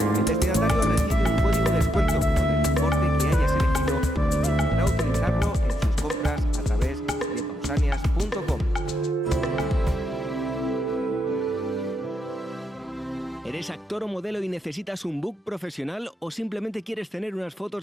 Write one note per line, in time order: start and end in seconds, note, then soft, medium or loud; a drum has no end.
0.00 0.20 G#2 loud
0.00 1.11 E3 medium
0.00 1.09 C4 medium
0.00 9.71 E4 medium
0.00 0.13 F4 loud
0.00 5.54 A4 medium
0.00 1.10 C5 medium
0.00 1.11 C5 medium
0.00 0.24 D5 medium
0.00 cajon slap soft
0.00 cabasa medium
0.14 0.21 A3 medium
0.14 cabasa soft
0.27 cajon slap medium
0.27 closed hi-hat soft
0.42 0.54 F4 medium
0.42 cajon bass medium
0.42 closed hi-hat medium
0.42 cabasa medium
0.54 0.74 A1 medium
0.54 0.81 A3 medium
0.54 1.06 D5 loud
0.54 closed hi-hat soft
0.54 cabasa medium
0.70 kick medium
0.70 cajon slap medium
0.70 closed hi-hat soft
0.70 cabasa soft
0.70 low woodblock medium
0.82 1.02 A1 medium
0.82 0.97 D4 medium
0.82 closed hi-hat medium
0.97 cajon bass medium
0.97 closed hi-hat soft
0.97 cabasa medium
1.10 1.87 A1 loud
1.10 5.55 C4 medium
1.10 1.89 E5 loud
1.10 kick loud
1.10 cabasa medium
1.25 cross-stick soft
1.25 cabasa soft
1.25 low woodblock medium
1.38 kick loud
1.38 cajon slap medium
1.53 cajon slap medium
1.53 cabasa medium
1.66 cross-stick loud
1.66 cabasa medium
1.80 cajon bass medium
1.80 cabasa soft
1.93 3.95 D2 loud
1.93 2.19 E5 loud
1.93 1.98 F5 medium
1.93 kick loud
2.08 cabasa medium
2.08 low woodblock medium
2.21 2.73 E5 loud
2.21 kick medium
2.21 cabasa medium
2.26 7.77 C5 medium
2.36 cajon bass medium
2.36 cabasa soft
2.64 cajon slap medium
2.64 cabasa medium
2.77 3.34 D5 loud
2.77 cross-stick medium
2.77 cabasa medium
2.92 cabasa soft
2.92 low woodblock medium
3.20 cajon slap medium
3.20 cabasa medium
3.32 3.91 C5 loud
3.32 kick loud
3.32 cabasa medium
3.48 cabasa soft
3.60 kick medium
3.60 cajon slap medium
3.75 cajon slap medium
3.75 cabasa medium
3.75 low woodblock medium
3.88 4.15 B4 medium
3.88 cross-stick loud
3.88 cabasa medium
4.03 cajon bass medium
4.03 cabasa soft
4.16 4.65 D2 medium
4.16 4.45 D5 medium
4.16 kick medium
4.32 cabasa medium
4.43 4.49 F5 medium
4.43 cajon slap soft
4.43 cabasa medium
4.48 4.99 E5 medium
4.59 cabasa soft
4.59 low woodblock medium
4.71 5.26 A1 medium
4.87 cajon bass medium
4.87 cabasa medium
4.99 5.04 E5 medium
4.99 cross-stick medium
4.99 cabasa medium
5.03 5.51 D5 medium
5.14 cajon slap medium
5.14 cabasa soft
5.27 5.46 A1 medium
5.42 cajon bass medium
5.42 cabasa medium
5.42 low woodblock medium
5.55 8.66 D4 medium
5.55 kick loud
5.55 cabasa medium
5.70 cross-stick soft
5.70 cabasa soft
5.82 kick loud
5.82 cajon slap medium
5.98 cajon slap medium
5.98 cabasa medium
6.10 cross-stick medium
6.10 cabasa medium
6.17 7.77 G#4 medium
6.25 cajon bass medium
6.25 cabasa soft
6.25 low woodblock medium
6.38 kick loud
6.54 cabasa medium
6.66 kick medium
6.66 cabasa medium
6.81 cajon bass medium
6.81 cabasa soft
7.08 cajon slap medium
7.08 cabasa medium
7.08 low woodblock medium
7.21 cross-stick medium
7.21 cabasa medium
7.37 cabasa soft
7.64 cajon slap medium
7.64 cabasa medium
7.77 9.72 D3 medium
7.77 kick loud
7.77 cabasa medium
7.92 cabasa soft
7.92 low woodblock medium
7.99 9.72 F4 medium
8.04 kick medium
8.04 cajon slap medium
8.20 cajon slap medium
8.20 cabasa medium
8.32 9.72 C5 medium
8.32 cross-stick medium
8.32 cabasa soft
8.48 9.72 A4 medium
8.48 cajon bass medium
8.48 cabasa soft
8.60 kick medium
8.75 cabasa medium
8.75 low woodblock medium
8.88 cajon slap soft
8.88 cabasa medium
9.04 cabasa soft
9.31 cajon bass medium
9.31 cabasa medium
9.43 cross-stick medium
9.43 cabasa soft
9.58 cajon slap soft
9.58 cabasa soft
9.58 low woodblock medium
9.71 12.98 C4 medium
9.71 kick loud
9.81 12.98 E4 medium
9.87 cajon bass medium
10.17 12.97 A4 medium
10.25 12.98 B4 medium